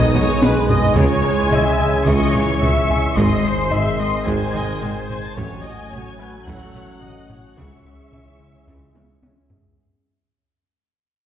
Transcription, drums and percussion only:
0.15 taiko low-mid
0.42 taiko high
0.69 taiko low
0.97 taiko
1.24 taiko rim
1.52 taiko low-mid
2.07 taiko
2.35 taiko low-mid
2.62 taiko low-mid
2.90 taiko low-mid
3.17 taiko
3.72 taiko low-mid
4.27 taiko
4.55 taiko low-mid
4.82 taiko low-mid
5.10 taiko low-mid
5.37 taiko
5.92 taiko low-mid
6.20 taiko rim
6.47 taiko
6.75 taiko low-mid
7.02 taiko low-mid
7.30 taiko low-mid
7.57 taiko
8.12 taiko low-mid
8.68 taiko
8.95 taiko high
9.23 taiko high
9.50 taiko low

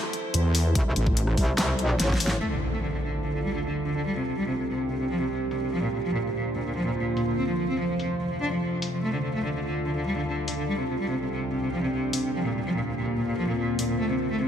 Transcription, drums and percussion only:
0.03 cross-stick
0.13 closed hi-hat
0.34 closed hi-hat
0.55 open hi-hat
0.75 kick, closed hi-hat
0.96 closed hi-hat
1.07 kick
1.17 closed hi-hat
1.27 cross-stick
1.37 kick, open hi-hat
1.58 snare, clap, closed hi-hat
1.79 closed hi-hat
1.89 cross-stick
2.00 snare, closed hi-hat
2.10 kick, snare
2.20 open hi-hat
2.27 snare
3.86 open hi-hat
5.51 open hi-hat
7.17 open hi-hat
7.99 open hi-hat
8.82 open hi-hat
10.48 open hi-hat
12.13 open hi-hat
13.79 open hi-hat

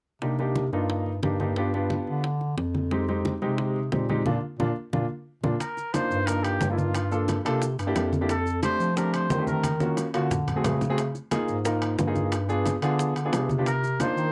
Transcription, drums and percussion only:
0.22 high bongo, high conga
0.39 high bongo, high conga
0.55 high bongo, high conga
0.73 high bongo, high conga
0.89 high bongo, high conga
1.06 high conga
1.23 high bongo, low bongo, high conga
1.40 high bongo, high conga
1.56 high bongo, high conga
1.74 high bongo, high conga
1.90 high bongo, high conga
2.07 high conga
2.24 high bongo, high conga
2.41 high bongo, high conga
2.58 high bongo, low bongo, high conga
2.75 high bongo, high conga
2.91 high bongo, high conga
3.08 high bongo, high conga
3.25 high bongo, high conga
3.42 high bongo, high conga
3.58 high bongo, high conga
3.76 high conga
3.92 high bongo, low bongo, high conga
4.09 high bongo, high conga
4.26 low bongo, high conga
4.60 low bongo, high conga
4.93 low bongo, high conga
5.44 low bongo, high conga
5.60 high bongo, high conga, high timbale, maracas
5.77 high bongo, high conga, maracas
5.94 high bongo, high conga, high timbale, low timbale, maracas
6.11 high bongo, high conga, maracas
6.27 high bongo, high conga, high timbale, maracas
6.44 high conga, high timbale, maracas
6.61 high bongo, low bongo, high conga, low timbale, maracas
6.78 high bongo, high conga, maracas
6.95 high bongo, high conga, high timbale, maracas
7.11 high bongo, high conga, maracas
7.28 high bongo, high conga, high timbale, low timbale, maracas
7.46 high conga, high timbale, maracas
7.62 high bongo, high conga, maracas
7.79 high bongo, high conga, high timbale, maracas
7.96 high bongo, low bongo, high conga, high timbale, low timbale, maracas
8.13 high bongo, high conga, maracas
8.29 high bongo, high conga, high timbale, maracas
8.46 high bongo, high conga, maracas
8.63 high bongo, high conga, high timbale, low timbale, maracas
8.80 high bongo, high conga, maracas
8.97 high bongo, high conga, high timbale, maracas
9.13 high conga, high timbale, maracas
9.30 high bongo, low bongo, high conga, low timbale, maracas
9.47 high bongo, high conga, maracas
9.64 high bongo, high conga, high timbale, maracas
9.80 high bongo, high conga, maracas
9.97 high bongo, high timbale, low timbale, maracas
10.14 high timbale, maracas
10.31 high bongo, low conga, maracas
10.48 high bongo, low conga, high timbale, maracas
10.64 high bongo, low bongo, low conga, high timbale, low timbale, maracas
10.81 high bongo, low conga, maracas
10.98 high bongo, high conga, high timbale, maracas
11.15 high bongo, high conga, maracas
11.31 high bongo, high conga, high timbale, low timbale, maracas
11.48 high bongo, high conga, maracas
11.65 high bongo, high conga, high timbale, maracas
11.82 high conga, high timbale, maracas
11.99 high bongo, low bongo, high conga, low timbale, maracas
12.16 high bongo, high conga, maracas
12.32 high bongo, high conga, high timbale, maracas
12.49 high bongo, high conga, maracas
12.66 high bongo, high conga, high timbale, low timbale, maracas
12.82 high conga, high timbale, maracas
12.99 high bongo, high conga, maracas
13.16 high bongo, high conga, high timbale, maracas
13.33 high bongo, low bongo, high conga, high timbale, low timbale, maracas
13.49 high bongo, high conga, maracas
13.66 high bongo, high conga, high timbale, maracas
13.83 high bongo, high conga, maracas
14.00 high bongo, high conga, high timbale, low timbale, maracas
14.17 high bongo, high conga, maracas

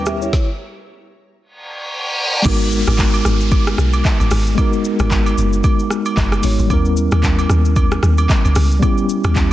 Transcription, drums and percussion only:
0.06 cross-stick, shaker
0.22 shaker
0.33 kick, snare
2.45 kick, crash, high agogo, shaker
2.61 shaker
2.72 shaker
2.87 cross-stick, high agogo, shaker
2.99 kick, clap, shaker
3.14 high agogo, shaker
3.25 cross-stick, shaker
3.41 shaker
3.51 kick, high agogo, shaker
3.67 cross-stick, shaker
3.78 cross-stick, shaker
3.93 high agogo, shaker
4.05 kick, clap, low woodblock, shaker
4.20 high agogo, shaker
4.31 cross-stick, open hi-hat, shaker
4.47 shaker
4.58 kick, high agogo, shaker
4.73 shaker
4.85 shaker
4.99 cross-stick, high agogo, shaker
5.11 kick, clap, shaker
5.26 high agogo, shaker
5.38 shaker
5.53 shaker
5.64 kick, high agogo, shaker
5.79 shaker
5.90 cross-stick, shaker
6.05 high agogo, shaker
6.17 kick, clap, low woodblock, shaker
6.32 cross-stick, high agogo, shaker
6.43 open hi-hat, shaker
6.59 shaker
6.70 kick, high agogo, shaker
6.85 shaker
6.97 shaker
7.12 cross-stick, high agogo, shaker
7.23 kick, clap, shaker
7.39 high agogo, shaker
7.50 cross-stick, shaker
7.65 shaker
7.76 kick, high agogo, shaker
7.92 cross-stick, shaker
8.03 cross-stick, shaker
8.18 high agogo, shaker
8.29 kick, clap, low woodblock, shaker
8.45 high agogo, shaker
8.55 cross-stick, open hi-hat, shaker
8.71 shaker
8.82 kick, high agogo, shaker
8.98 shaker
9.09 shaker
9.24 cross-stick, high agogo, shaker
9.36 kick, clap, shaker

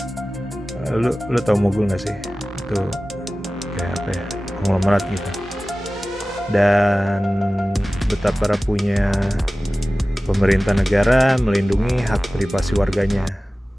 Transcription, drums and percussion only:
0.08 cabasa
0.17 cabasa
0.34 cabasa
0.51 cabasa
0.69 open hi-hat, cabasa
0.86 cabasa
1.03 cabasa
1.12 cabasa
1.20 cabasa
1.38 open hi-hat, cabasa
1.46 cabasa
1.55 cabasa
1.72 cabasa
1.89 cabasa
2.07 open hi-hat, cabasa
2.24 closed hi-hat
2.41 closed hi-hat
2.58 closed hi-hat
2.76 closed hi-hat
2.93 closed hi-hat
3.10 closed hi-hat
3.27 closed hi-hat
3.44 closed hi-hat
3.62 closed hi-hat
3.79 closed hi-hat
3.96 closed hi-hat
4.13 closed hi-hat
4.31 closed hi-hat
4.48 closed hi-hat
4.65 closed hi-hat
4.82 closed hi-hat
5.00 closed hi-hat, cabasa
5.17 closed hi-hat, cabasa
5.26 cabasa
5.34 closed hi-hat, cabasa
5.51 closed hi-hat
5.60 cabasa
5.69 closed hi-hat, cabasa
5.86 closed hi-hat, cabasa
6.03 closed hi-hat, cabasa
6.20 closed hi-hat
7.76 kick, closed hi-hat, cabasa
7.84 snare
7.93 closed hi-hat, cabasa
8.01 kick, snare, cabasa
8.10 snare, closed hi-hat, cabasa
8.27 snare, closed hi-hat
8.36 closed hi-hat, cabasa
8.45 closed hi-hat, cabasa
8.53 snare
8.62 kick, closed hi-hat, cabasa
8.79 snare, closed hi-hat, cabasa
8.96 kick, closed hi-hat
9.13 kick, closed hi-hat, cabasa
9.22 snare
9.31 closed hi-hat, cabasa
9.39 kick, cabasa
9.48 snare, closed hi-hat, cabasa
9.65 closed hi-hat
9.74 closed hi-hat, cabasa
9.82 closed hi-hat, cabasa
10.00 kick, closed hi-hat, cabasa
10.17 snare, closed hi-hat, cabasa
10.26 kick, closed hi-hat
10.34 snare, closed hi-hat, cabasa
10.51 kick, closed hi-hat, cabasa
10.60 snare
10.69 closed hi-hat, cabasa
10.77 kick, snare, cabasa
10.86 snare, closed hi-hat, cabasa
11.03 snare, closed hi-hat
11.12 closed hi-hat, cabasa
11.21 closed hi-hat, cabasa
11.29 snare
11.38 kick, closed hi-hat, cabasa
11.55 snare, closed hi-hat, cabasa
11.72 kick, closed hi-hat
11.89 kick, closed hi-hat, cabasa
11.98 snare
12.07 closed hi-hat, cabasa
12.15 kick, cabasa
12.24 snare, closed hi-hat, cabasa
12.41 closed hi-hat
12.50 closed hi-hat, cabasa
12.58 closed hi-hat, cabasa
12.76 kick, closed hi-hat, cabasa
12.93 snare, closed hi-hat, cabasa
13.01 kick, closed hi-hat
13.10 snare, closed hi-hat, cabasa

